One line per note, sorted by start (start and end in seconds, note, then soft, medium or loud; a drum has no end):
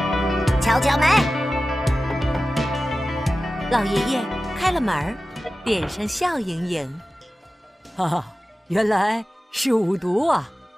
0.00 0.85 E3 medium
0.00 0.44 G3 medium
0.00 0.68 D4 medium
0.00 0.29 F#4 medium
0.00 0.12 B4 medium
0.00 8.80 E5 medium
0.00 0.44 F#5 medium
0.00 8.80 D6 medium
0.13 0.43 B1 medium
0.13 0.54 B4 medium
0.30 0.54 F#4 medium
0.47 0.78 C2 loud
0.47 1.85 C3 medium
0.47 3.23 C5 medium
0.47 3.23 A5 medium
0.47 kick loud
0.47 closed hi-hat medium
0.65 0.99 E4 medium
0.82 1.28 C2 medium
0.82 1.34 D4 medium
0.99 1.68 E4 medium
1.17 1.51 A4 medium
1.17 snare loud
1.17 closed hi-hat medium
1.35 2.21 D4 medium
1.52 1.83 C2 medium
1.52 2.55 A4 medium
1.69 2.04 E4 medium
1.87 2.18 C2 loud
1.87 3.33 C3 medium
1.87 kick medium
1.87 closed hi-hat medium
2.04 2.38 E4 medium
2.21 2.52 C2 medium
2.21 2.73 D4 medium
2.21 kick medium
2.39 3.08 E4 medium
2.57 2.88 C2 loud
2.57 2.90 A4 medium
2.57 snare loud
2.57 closed hi-hat medium
2.74 3.61 D4 medium
2.91 3.22 D2 medium
2.91 3.33 A4 medium
3.09 3.43 E4 medium
3.26 3.57 E1 loud
3.26 4.66 E3 medium
3.26 6.03 G3 medium
3.26 6.03 F#5 medium
3.26 kick loud
3.26 closed hi-hat medium
3.44 3.77 F#4 soft
3.61 4.07 E1 medium
3.61 4.13 D4 medium
3.78 4.47 F#4 medium
3.96 4.30 B4 medium
3.96 snare loud
3.96 closed hi-hat medium
4.14 5.00 D4 medium
4.31 4.62 E1 medium
4.31 5.35 B4 medium
4.48 4.83 F#4 soft
4.66 4.97 E1 loud
4.66 6.44 E3 medium
4.66 kick medium
4.66 closed hi-hat medium
4.84 5.17 F#4 medium
5.01 5.32 E1 medium
5.01 5.52 D4 medium
5.01 kick medium
5.18 5.87 F#4 medium
5.36 5.66 E1 medium
5.36 5.69 B4 medium
5.36 snare loud
5.36 closed hi-hat medium
5.53 6.26 D4 soft
5.70 6.01 B1 medium
5.70 6.12 B4 medium
5.88 6.12 F#4 medium
6.05 6.36 C2 loud
6.05 7.83 C3 medium
6.05 8.82 A4 medium
6.05 8.82 C6 soft
6.05 kick medium
6.05 closed hi-hat medium
6.23 6.57 E4 soft
6.41 6.87 C2 medium
6.41 6.92 D4 soft
6.58 7.27 E4 medium
6.75 7.10 A4 medium
6.75 snare medium
6.75 closed hi-hat medium
6.93 7.80 D4 medium
7.10 7.41 C2 medium
7.10 8.14 A4 soft
7.10 kick medium
7.28 7.62 E4 soft
7.45 7.76 C2 medium
7.45 kick medium
7.45 closed hi-hat medium
7.63 7.97 E4 soft
7.80 8.10 C2 medium
7.80 8.32 D4 soft
7.80 kick medium
7.98 8.67 E4 medium
8.15 8.46 C2 medium
8.15 8.49 A4 medium
8.15 closed hi-hat medium
8.15 high tom soft
8.32 9.41 D4 soft
8.32 mid tom soft
8.50 8.80 B1 medium
8.50 9.41 A4 medium
8.50 mid tom medium
8.67 9.41 E4 soft
8.67 floor tom medium